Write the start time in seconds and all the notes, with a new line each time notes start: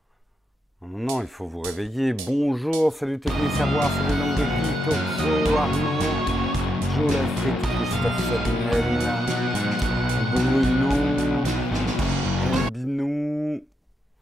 1.09 closed hi-hat
1.64 closed hi-hat
2.19 closed hi-hat
2.73 closed hi-hat
3.27 F#1 F#2 C#3 F#3 A#3 C#4 F#4 D#5, kick, closed hi-hat
3.54 C#2 F#3 A#3 C#4 F#4 F5, closed hi-hat
3.82 F#1 F#3 A#3 C#4 F#4, snare, closed hi-hat
4.09 F#3 A#3 C#4 F#4 F#5, kick, closed hi-hat
4.36 A#1 F#2 C#3 F#3 A#3 C#4 F#4 F#5, kick, closed hi-hat
4.63 F#3 A#3 C#4 F#4, closed hi-hat
4.90 F#2 F#3 A#3 C#4 F#4, snare, closed hi-hat
4.96 F5
5.17 D#2 F#3 A#3 C#4 F#4 D#5, closed hi-hat
5.44 F#1 F#2 C#3 F#3 A#3 C#4 F#4 C#5, kick, closed hi-hat
5.71 F#3 A#3 C#4 F#4, closed hi-hat
6.00 F#1 F#3 A#3 C#4 F#4, snare, closed hi-hat
6.26 F#1 F#3 A#3 C#4 F#4, kick, closed hi-hat
6.54 F#1 F#2 C#3 F#3 A#3 C#4 F#4, kick, closed hi-hat
6.82 F#1 F#3 A#3 C#4 F#4, closed hi-hat
7.08 F#1 F#3 A#3 C#4 F#4, snare, closed hi-hat
7.36 A#1 F#3 A#3 C#4 F#4, closed hi-hat
7.63 B1 B2 D#3 F#3 B3 C#4 D#4 F#4 D#5, kick, closed hi-hat
7.91 F#1 B3 D#4 F#4 F5, closed hi-hat
8.18 B1 F#3 B3 D#4 F#4, snare, closed hi-hat
8.45 B3 D#4 F#4, kick, closed hi-hat
8.72 D#2 B2 F#3 B3 D#4 F#4 F#5, kick, closed hi-hat
9.00 B3 D#4 F#4, closed hi-hat
9.27 B2 F#3 B3 D#4 F#4, snare, closed hi-hat
9.54 G#2 B3 D#4 F#4, closed hi-hat
9.70 snare
9.81 B1 B2 D#3 F#3 B3 C#4 D#4 F#4, kick, closed hi-hat
10.09 B3 D#4 F#4, closed hi-hat
10.35 B1 F#3 B3 D#4 F#4, snare, closed hi-hat
10.63 B1 B3 D#4 F#4, kick, closed hi-hat
10.90 B1 B2 F#3 B3 D#4 F#4, kick, closed hi-hat
11.17 B1 B3 D#4 F#4, closed hi-hat
11.44 B1 F#3 B3 D#4 F#4, snare, closed hi-hat
11.71 G#1 B3 D#4 F#4, snare
11.87 snare
11.98 F#1 F#2 C#3 F#3 A#3 C#4 F#4, kick, crash
12.25 F#1
12.52 F#1 C#5, snare, open hi-hat